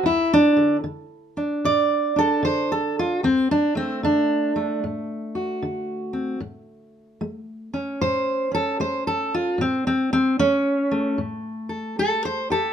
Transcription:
0.03 D2 E4
0.33 D4
0.57 D3
0.84 D3
1.37 D4
1.65 A2 D5
2.16 D4 A4
2.43 D3 C5
2.72 A4
2.99 F4
3.23 D2 C4
3.51 D4
3.75 A3 C4
4.03 D3 D4
4.56 A3
4.84 A2
5.35 F#4
5.62 D3
6.13 C4
6.40 A2
7.21 A3
7.74 C#4
8.01 A2 C5
8.51 C#4 A4
8.80 A3 C5
9.07 A4
9.34 F4
9.58 A2 C4
9.87 C4
10.13 C4
10.39 A3 C#4
10.91 A3
11.18 A2
11.69 A4
11.99 A3 A4
12.25 C5
12.50 G4 A4

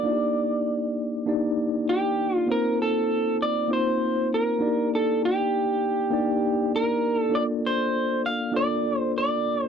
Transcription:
Already playing: D5
0.04 A#3 D4 D#4 F4 D5
0.12 G4
1.26 A#3 D4 D#4 G4 D5
1.89 G4
2.36 F4
2.47 A#3 C4 D#4 F4 C5
2.52 A#4
2.82 A4
3.42 D5
3.68 A#3 C4 D#4 F4 C5
3.73 C5
4.34 A#4
4.59 A#3 D4 D#4 F#4 D5
4.67 G4
4.95 A4
5.25 G4
6.10 A#3 D4 D#4 G4 D5
6.76 A#4
7.19 A4
7.29 A#3 D4 F4 A4 C#5
7.35 D5
7.67 C5
8.26 F5
8.51 A#3 D4 F4 A4 D5
8.56 D5
8.98 C5
9.18 D5
9.64 C5

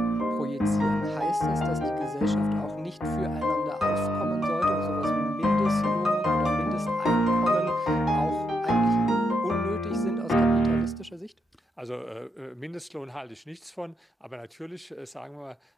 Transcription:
Already playing: A#1 A#2 D5 D6
0.20 G3 A#3 D#4 C5 C6
0.60 G#1 G#2
0.80 A#4 A#5
1.01 D#3 C4 D#4
1.21 G#4 G#5
1.41 D#2 D#3
1.61 F4 F5
1.81 D#3 C4 D#4 G4 G5
2.01 G#4 G#5
2.21 G#1 G#2
2.61 D#3 C4 D#4
3.01 D#2 D#3
3.41 D#3 C4 D#4 C5 C6
3.81 G1 G2 D#5 D#6
4.21 D#3 A#3 D#4
4.42 D5 D6
4.62 G1 G2 D#5 D#6
5.03 D#3 A#3 D#4 D5 D6
5.43 G#1 G#2 C5 C6
5.65 D5 D6
5.84 D#3 G#3 D#4 C5 C6
6.05 D#5 D#6
6.24 D#2 D#3 C5 C6
6.45 D5 D6
6.66 D#3 G#3 D#4
6.86 C5 C6
7.05 A#1 A#2 A#4 A#5
7.26 C5 C6
7.46 D#3 G3 D#4 D#5 D#6
7.67 C5 C6
7.86 D#2 D#3 A#4 A#5
8.07 G#4 G#5
8.27 D#3 G3 D#4
8.49 G4 G5
8.68 A#1 A#2 G#4 G#5
9.08 F3 G#3 A#3 A#4 A#5
9.30 C5 C6
9.50 F2 F3 D5 D6
9.90 F3 G#3 A#3
10.30 D#2 A#2 G3 A#3 D#4 G4 D#6

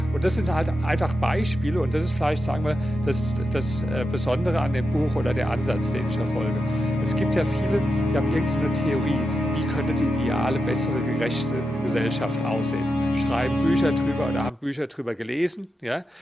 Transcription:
Already playing: D#2 A#2 D#3 G#3 C#4
1.71 D#2
1.93 C#3
4.81 D#4
11.42 C#4

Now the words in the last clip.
Und das sind halt einfach Beispiele. Und das ist vielleicht, sagen wir, das, das Besondere an dem Buch oder der Ansatz, den ich verfolge. Es gibt ja viele, die haben irgendeine Theorie, wie könnte die ideale ideale, bessere, gerechte Gesellschaft aussehen. Schreiben Bücher drüber oder haben Bücher drüber gelesen, ja,